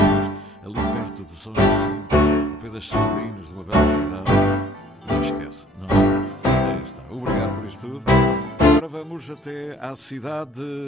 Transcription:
Already playing: upright piano G1 G2 D3 G3 A3 G4, double bass G1, string section A3 D4 G4
0.76 double bass D2, upright piano D2 D3 G3 A3 G4, string section A3 D4 G4
1.57 double bass G1, upright piano G1 G2 D3 G3 A3 G4, string section A3 D4 G4
2.11 double bass D2, upright piano D2 D3 F#3 A3 F#4, string section A3 D4 F#4
2.92 double bass A1, upright piano A1 A2 D3 F#3 A3 F#4, string section A3 D4 F#4
3.72 double bass D2, upright piano D2 D3 F#3 A3 F#4, string section A3 D4 F#4
4.27 double bass G1, upright piano G1 G2 D3 A3 B3 G4, string section A3 B3 G4
5.08 double bass D2, upright piano D2 D3 A3 B3 G4, string section A3 B3 G4
5.90 double bass G1, upright piano G1 G2 D3 A3 B3 G4, string section A3 B3 G4
6.44 upright piano C2 C3 E3 G3 C4 G4, double bass C2, string section G3 C4 E4
7.26 upright piano G1 G2 E3 G3 C4 G4, double bass G1, string section G3 C4 E4
8.06 double bass C2, upright piano C2 C3 E3 G3 C4 G4, string section G3 C4 E4
8.60 double bass D2, upright piano D2 D3 F3 A3 D4 A4, string section A3 D4 F4

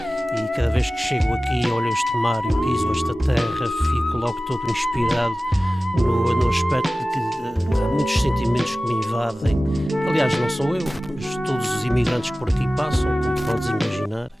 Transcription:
Already playing: tine electric piano C#4 D4 F#4 E5, flute E5
0.17 shaker
0.37 closed hi-hat, shaker
0.59 upright bass D2
0.76 flute F#5, kick, shaker
1.03 muted upright bass stroke, shaker
1.20 upright bass C#2, kick, closed hi-hat, shaker
1.61 flute B5, finger snap, snare, shaker
1.91 shaker
2.07 closed hi-hat, shaker
2.33 shaker
2.46 tine electric piano D#4 E4
2.50 upright bass E2, tine electric piano F#4 G#4, flute C#6, kick, shaker
2.79 shaker
2.94 closed hi-hat, shaker
3.20 upright bass C#2, shaker
3.37 flute D#6, finger snap, snare, shaker
3.65 shaker
3.80 upright bass D#2
3.85 closed hi-hat, shaker
4.25 flute B5, shaker
4.51 shaker
4.68 closed hi-hat, shaker
4.94 upright bass D#2
5.09 finger snap, snare, shaker
5.38 shaker
5.52 upright bass F#2, kick, closed hi-hat, shaker
5.81 shaker
5.94 upright bass F2, tine electric piano F3 E4, kick
5.98 tine electric piano G4 G#4, flute C6, shaker
6.08 tine electric piano A4
6.26 shaker
6.41 kick, closed hi-hat, shaker
6.70 shaker
6.85 flute A5, finger snap, snare, shaker
7.12 shaker
7.32 closed hi-hat, shaker
7.56 upright bass F2
7.60 shaker
7.68 tine electric piano A3 G4, kick
7.72 upright bass A1, tine electric piano B4 C5, flute B5, shaker
7.82 tine electric piano C#5
7.99 muted upright bass stroke, shaker
8.16 upright bass B1, kick, closed hi-hat, shaker
8.44 shaker
8.57 flute C#6, finger snap, snare, shaker
8.86 shaker
9.02 closed hi-hat, shaker
9.29 shaker
9.42 upright bass D2, tine electric piano D3 C4, kick
9.46 tine electric piano G3 E4, shaker
9.75 shaker
9.90 flute A4, closed hi-hat, shaker
10.18 shaker
10.33 finger snap, snare, shaker
10.61 shaker
10.80 closed hi-hat, shaker
11.20 flute F#4, shaker
11.47 shaker
11.64 closed hi-hat, shaker
11.90 upright bass B1
12.04 flute E4, finger snap, snare, shaker
12.34 shaker
12.48 upright bass C2, flute F#4, kick, closed hi-hat, shaker
12.77 shaker
12.90 upright bass D2, tine electric piano D3 C4, kick
12.94 tine electric piano E4 F#4, shaker
13.23 shaker
13.38 closed hi-hat, shaker
13.66 shaker
13.81 flute D5, finger snap, snare, shaker

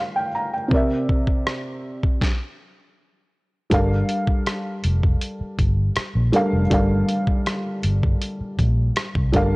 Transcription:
Already playing: felt piano G3 D4 A4 A#4 F5
0.16 felt piano G5
0.35 felt piano A#5
0.53 felt piano G5
0.68 felt piano C3 C4 A#4, kick
0.74 felt piano D5 E5
1.09 kick
1.27 kick
1.47 cross-stick
2.03 kick
2.21 kick, snare
3.70 fingered electric bass G1, felt piano G3 D4 A4 A#4 F5, kick, closed hi-hat
4.09 closed hi-hat
4.27 kick
4.46 cross-stick, closed hi-hat
4.84 fingered electric bass F1, closed hi-hat
5.03 kick
5.21 closed hi-hat
5.41 muted fingered electric bass stroke
5.59 fingered electric bass G1, kick, closed hi-hat
5.96 muted fingered electric bass stroke, cross-stick, closed hi-hat
6.15 fingered electric bass A#1
6.32 felt piano G3 D4 A4 A#4 F5, closed hi-hat
6.53 fingered electric bass F1
6.70 fingered electric bass G1, felt piano G3 D4 A4 A#4 F5, kick, closed hi-hat
7.09 closed hi-hat
7.27 kick
7.46 cross-stick, closed hi-hat
7.83 fingered electric bass G1, closed hi-hat
8.03 kick
8.22 closed hi-hat
8.41 muted fingered electric bass stroke
8.59 fingered electric bass A#1, kick, closed hi-hat
8.96 cross-stick, closed hi-hat
9.15 fingered electric bass C2, kick
9.32 fingered electric bass G1, felt piano G3 D4 A4 A#4 F5, kick, closed hi-hat

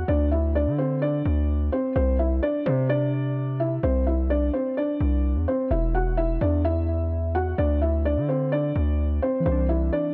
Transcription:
0.08 808-style bass D2, felt piano D4 D5
0.31 felt piano E4 E5
0.55 felt piano D4 D5
0.67 808-style bass D3
0.78 felt piano C4 C5
1.02 felt piano D4 D5
1.25 808-style bass D2
1.72 felt piano C4 C5
1.96 808-style bass C2, felt piano C4 C5
2.19 felt piano E4 E5
2.43 felt piano D4 D5
2.66 808-style bass C3, felt piano C4 C5
2.89 felt piano D4 D5
3.60 felt piano E4 E5
3.83 808-style bass C2, felt piano C4 C5
4.07 felt piano E4 E5
4.30 felt piano D4 D5
4.53 felt piano C4 C5
4.77 felt piano D4 D5
5.01 808-style bass C2
5.36 808-style bass E2
5.48 felt piano C4 C5
5.71 808-style bass E1, felt piano E4 E5
5.95 felt piano F#4 F#5
6.17 felt piano E4 E5
6.41 808-style bass E2, felt piano D4 D5
6.65 felt piano E4 E5
7.35 felt piano F#4 F#5
7.58 808-style bass D2, felt piano D4 D5
7.82 felt piano E4 E5
8.05 felt piano D4 D5
8.17 808-style bass D3
8.29 felt piano C4 C5
8.52 felt piano D4 D5
8.76 808-style bass D2
9.22 felt piano C4 C5
9.40 synth keys E3
9.46 808-style bass C2, synth keys C4, felt piano C4 C5
9.52 synth keys D4
9.69 felt piano E4 E5
9.93 felt piano D4 D5

